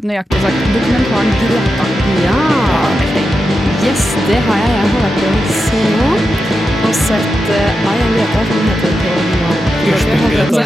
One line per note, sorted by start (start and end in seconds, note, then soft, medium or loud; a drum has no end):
0.31 0.47 C2 medium
0.31 0.49 C3 medium
0.31 0.49 G3 medium
0.31 0.49 C4 loud
0.31 0.48 E4 loud
0.31 kick loud
0.31 ride medium
0.48 0.64 C2 medium
0.48 0.65 C3 medium
0.48 0.65 G3 medium
0.48 0.66 C4 medium
0.48 0.66 E4 loud
0.48 snare loud
0.65 0.80 C2 medium
0.65 0.83 C3 loud
0.65 0.82 G3 loud
0.65 0.82 C4 loud
0.65 0.82 E4 loud
0.65 kick loud
0.65 ride medium
0.81 0.97 C2 loud
0.81 0.98 C3 medium
0.81 0.99 G3 medium
0.81 0.99 C4 medium
0.81 0.99 E4 medium
0.81 snare loud
0.91 kick medium
0.99 1.14 C2 medium
0.99 1.18 C3 medium
0.99 1.18 G3 loud
0.99 1.16 C4 loud
0.99 1.16 E4 loud
0.99 kick loud
0.99 ride medium
1.15 1.30 C2 medium
1.15 1.32 C3 medium
1.15 1.33 G3 medium
1.15 1.33 C4 medium
1.15 1.33 E4 medium
1.15 snare loud
1.32 1.47 C2 medium
1.32 1.50 C3 loud
1.32 1.51 G3 loud
1.32 1.50 C4 loud
1.32 1.49 E4 loud
1.32 kick loud
1.32 ride medium
1.49 1.65 C2 medium
1.49 1.65 C3 medium
1.49 1.67 G3 medium
1.49 1.66 C4 medium
1.49 1.67 E4 medium
1.49 snare loud
1.66 1.81 C2 loud
1.66 1.84 C3 medium
1.66 1.83 G3 medium
1.66 1.82 C4 medium
1.66 1.82 E4 loud
1.66 kick loud
1.66 ride medium
1.82 1.97 C2 loud
1.82 1.98 C3 medium
1.82 2.00 G3 medium
1.82 1.99 C4 medium
1.82 2.00 E4 medium
1.82 snare loud
1.99 2.15 C2 medium
1.99 2.17 C3 loud
1.99 2.17 G3 loud
1.99 2.16 C4 loud
1.99 2.16 E4 loud
1.99 kick loud
1.99 ride medium
2.16 2.31 C2 medium
2.16 2.32 C3 medium
2.16 2.33 G3 medium
2.16 2.33 C4 medium
2.16 2.33 E4 medium
2.16 snare loud
2.25 kick medium
2.33 2.48 C2 medium
2.33 2.50 C3 loud
2.33 2.50 G3 loud
2.33 2.50 C4 medium
2.33 2.49 E4 loud
2.33 kick loud
2.33 ride medium
2.49 2.64 C2 medium
2.49 2.64 C3 medium
2.49 2.66 G3 medium
2.49 2.66 C4 medium
2.49 2.66 E4 medium
2.49 snare loud
2.66 2.81 C2 medium
2.66 2.82 C3 loud
2.66 2.83 G3 loud
2.66 2.81 C4 loud
2.66 2.81 E4 loud
2.66 kick loud
2.66 ride medium
2.83 2.98 F#1 medium
2.83 2.99 C3 medium
2.83 3.00 G3 medium
2.83 2.98 C4 loud
2.83 2.98 E4 loud
2.83 snare loud
2.99 3.14 G1 loud
2.99 3.18 G2 medium
2.99 3.16 D3 medium
2.99 3.17 G3 medium
2.99 3.17 B3 medium
2.99 3.16 D4 loud
2.99 kick loud
2.99 ride medium
3.15 3.31 G1 loud
3.15 3.32 G2 medium
3.15 3.32 D3 medium
3.15 3.33 G3 medium
3.15 3.34 B3 medium
3.15 3.34 D4 medium
3.15 snare loud
3.32 3.48 G1 loud
3.32 3.50 G2 medium
3.32 3.50 D3 loud
3.32 3.50 G3 loud
3.32 3.49 B3 medium
3.32 3.48 D4 loud
3.32 kick loud
3.32 ride medium
3.49 3.64 G1 medium
3.49 3.64 G2 medium
3.49 3.65 D3 medium
3.49 3.65 G3 medium
3.49 3.66 B3 loud
3.49 3.66 D4 loud
3.49 snare loud
3.58 kick medium
3.65 3.81 G1 medium
3.65 3.83 G2 medium
3.65 3.82 D3 medium
3.65 3.82 G3 loud
3.65 3.81 B3 loud
3.65 3.81 D4 medium
3.65 kick loud
3.65 ride medium
3.82 3.98 G1 medium
3.82 3.98 G2 medium
3.82 3.99 D3 medium
3.82 3.99 G3 medium
3.82 3.99 B3 medium
3.82 3.99 D4 medium
3.82 snare loud
3.99 4.15 G1 medium
3.99 4.17 G2 loud
3.99 4.16 D3 loud
3.99 4.15 G3 loud
3.99 4.15 B3 loud
3.99 4.15 D4 loud
3.99 kick loud
3.99 ride medium
4.16 4.31 G1 medium
4.16 4.32 G2 medium
4.16 4.32 D3 medium
4.16 4.33 G3 medium
4.16 4.33 B3 medium
4.16 4.34 D4 medium
4.16 snare loud
4.33 4.48 G1 medium
4.33 4.50 G2 medium
4.33 4.49 D3 medium
4.33 4.49 G3 medium
4.33 4.49 B3 medium
4.33 4.48 D4 medium
4.33 kick loud
4.33 ride medium
4.48 4.64 G1 loud
4.48 4.66 G2 medium
4.48 4.66 D3 medium
4.48 4.67 G3 medium
4.48 4.67 B3 medium
4.48 4.68 D4 loud
4.48 snare loud
4.66 4.82 G1 medium
4.66 4.83 G2 loud
4.66 4.83 D3 medium
4.66 4.83 G3 loud
4.66 4.82 B3 loud
4.66 4.82 D4 loud
4.66 kick loud
4.66 ride medium
4.83 4.98 G1 medium
4.83 4.99 G2 medium
4.83 5.00 D3 medium
4.83 5.00 G3 medium
4.83 5.01 B3 medium
4.83 5.01 D4 loud
4.83 snare loud
4.92 kick medium
5.00 5.15 G1 medium
5.00 5.17 G2 medium
5.00 5.17 D3 loud
5.00 5.16 G3 medium
5.00 5.16 B3 loud
5.00 5.15 D4 loud
5.00 kick medium
5.00 ride medium
5.15 5.31 G1 medium
5.15 5.31 G2 medium
5.15 5.32 D3 medium
5.15 5.32 G3 medium
5.15 5.33 B3 loud
5.15 5.33 D4 medium
5.15 snare loud
5.33 5.49 G1 medium
5.33 5.49 G2 loud
5.33 5.49 D3 loud
5.33 5.49 G3 loud
5.33 5.49 B3 loud
5.33 5.50 D4 loud
5.33 kick loud
5.33 ride medium
5.49 5.65 A1 medium
5.49 5.68 A2 medium
5.49 5.68 E3 medium
5.49 5.67 A3 medium
5.49 5.67 C#4 loud
5.49 5.66 E4 loud
5.49 snare loud
5.67 5.82 A1 loud
5.67 5.84 A2 medium
5.67 5.84 E3 medium
5.67 5.85 A3 medium
5.67 5.85 C#4 medium
5.67 5.85 E4 loud
5.67 kick loud
5.67 crash loud
5.84 5.99 A1 loud
5.84 6.02 A2 medium
5.84 6.02 E3 medium
5.84 6.02 A3 medium
5.84 6.01 C#4 medium
5.84 6.00 E4 medium
5.84 snare loud
6.00 6.15 A1 medium
6.00 6.18 A2 medium
6.00 6.18 E3 medium
6.00 6.18 A3 loud
6.00 6.19 C#4 loud
6.00 6.19 E4 loud
6.00 kick loud
6.00 ride medium
6.17 6.32 A1 medium
6.17 6.36 A2 medium
6.17 6.35 E3 medium
6.17 6.35 A3 medium
6.17 6.35 C#4 medium
6.17 6.34 E4 medium
6.17 snare loud
6.25 kick medium
6.34 6.49 A1 medium
6.34 6.51 A2 medium
6.34 6.51 E3 medium
6.34 6.51 A3 medium
6.34 6.52 C#4 medium
6.34 6.53 E4 loud
6.34 kick medium
6.34 ride medium
6.51 6.66 A1 medium
6.51 6.69 A2 medium
6.51 6.69 E3 medium
6.51 6.68 A3 medium
6.51 6.67 C#4 medium
6.51 6.67 E4 loud
6.51 snare loud
6.67 6.82 A1 medium
6.67 6.84 A2 medium
6.67 6.84 E3 loud
6.67 6.85 A3 loud
6.67 6.85 C#4 loud
6.67 6.86 E4 loud
6.67 kick loud
6.67 ride medium
6.84 6.99 A1 medium
6.84 7.02 A2 medium
6.84 7.02 E3 medium
6.84 7.02 A3 medium
6.84 7.01 C#4 loud
6.84 7.01 E4 medium
6.84 snare loud
7.01 7.16 A1 loud
7.01 7.17 A2 medium
7.01 7.18 E3 medium
7.01 7.18 A3 medium
7.01 7.19 C#4 loud
7.01 7.19 E4 medium
7.01 kick loud
7.01 ride medium
7.18 7.33 A1 medium
7.18 7.36 A2 medium
7.18 7.36 E3 medium
7.18 7.35 A3 medium
7.18 7.35 C#4 medium
7.18 7.34 E4 medium
7.18 snare loud
7.33 7.49 A1 medium
7.33 7.50 A2 medium
7.33 7.50 E3 medium
7.33 7.51 A3 loud
7.33 7.51 C#4 loud
7.33 7.52 E4 medium
7.33 kick loud
7.33 ride medium
7.50 7.66 A1 medium
7.50 7.68 A2 medium
7.50 7.68 E3 medium
7.50 7.68 A3 loud
7.50 7.67 C#4 medium
7.50 7.66 E4 medium
7.50 snare loud
7.59 kick medium
7.67 7.82 A1 medium
7.67 7.83 A2 medium
7.67 7.83 E3 loud
7.67 7.84 A3 loud
7.67 7.84 C#4 loud
7.67 7.85 E4 loud
7.67 kick loud
7.67 ride medium
7.84 7.99 A1 medium
7.84 8.00 A2 medium
7.84 8.00 E3 medium
7.84 8.00 A3 medium
7.84 7.99 C#4 medium
7.84 7.99 E4 medium
7.84 snare loud
8.00 8.16 A1 medium
8.00 8.16 A2 loud
8.00 8.17 E3 loud
8.00 8.18 A3 loud
8.00 8.17 C#4 loud
8.00 8.18 E4 loud
8.00 kick loud
8.00 ride medium
8.17 8.33 A1 medium
8.17 8.35 A2 medium
8.17 8.35 E3 medium
8.17 8.35 A3 medium
8.17 8.34 C#4 medium
8.17 8.33 E4 loud
8.17 snare loud
8.34 8.49 A1 loud
8.34 8.49 A2 medium
8.34 8.50 E3 loud
8.34 8.51 A3 medium
8.34 8.50 C#4 loud
8.34 8.50 E4 medium
8.34 kick loud
8.34 ride medium
8.50 8.66 A1 medium
8.50 8.68 A2 medium
8.50 8.68 E3 medium
8.50 8.68 A3 medium
8.50 8.67 C#4 loud
8.50 8.66 E4 medium
8.50 snare loud
8.67 8.82 A1 loud
8.67 8.82 A2 medium
8.67 8.82 E3 medium
8.67 8.84 A3 medium
8.67 8.84 C#4 loud
8.67 8.84 E4 loud
8.67 kick loud
8.67 ride medium
8.83 8.99 A1 medium
8.83 9.01 A2 medium
8.83 9.00 E3 medium
8.83 9.00 A3 medium
8.83 8.99 C#4 medium
8.83 8.99 E4 medium
8.83 snare loud
8.92 kick medium
9.00 9.16 A1 medium
9.00 9.15 A2 medium
9.00 9.15 E3 medium
9.00 9.16 A3 medium
9.00 9.17 C#4 loud
9.00 9.17 E4 loud
9.00 kick medium
9.00 ride medium
9.16 9.32 A1 medium
9.16 9.34 A2 medium
9.16 9.34 E3 medium
9.16 9.33 A3 medium
9.16 9.33 C#4 loud
9.16 9.32 E4 medium
9.16 snare loud
9.21 9.51 A2 medium
9.33 9.49 A1 medium
9.33 9.49 A2 loud
9.33 9.49 E3 loud
9.33 9.50 A3 loud
9.33 9.50 C#4 loud
9.33 9.50 E4 loud
9.33 kick loud
9.33 ride medium
9.50 9.66 A1 medium
9.50 9.66 A2 medium
9.50 9.66 E3 loud
9.50 9.66 A3 medium
9.50 9.67 C#4 medium
9.50 9.67 E4 loud
9.50 snare loud
9.67 9.82 D2 loud
9.67 9.85 D3 medium
9.67 9.85 A3 medium
9.67 9.85 D4 medium
9.67 9.84 F#4 medium
9.67 kick loud
9.67 ride medium
9.83 10.00 D2 loud
9.83 10.00 D3 medium
9.83 10.01 A3 medium
9.83 10.02 D4 medium
9.83 10.02 F#4 medium
9.83 snare loud
10.00 10.16 D2 medium
10.00 10.18 D3 medium
10.00 10.18 A3 loud
10.00 10.17 D4 loud
10.00 10.17 F#4 loud
10.00 kick loud
10.00 ride medium
10.17 10.33 D2 loud
10.17 10.33 D3 medium
10.17 10.34 A3 medium
10.17 10.34 D4 medium
10.17 10.34 F#4 medium
10.17 snare loud
10.26 kick medium
10.34 10.49 D2 medium
10.34 10.50 D3 loud
10.34 10.50 A3 medium
10.34 10.49 D4 medium
10.34 10.49 F#4 loud
10.34 kick medium
10.34 snare medium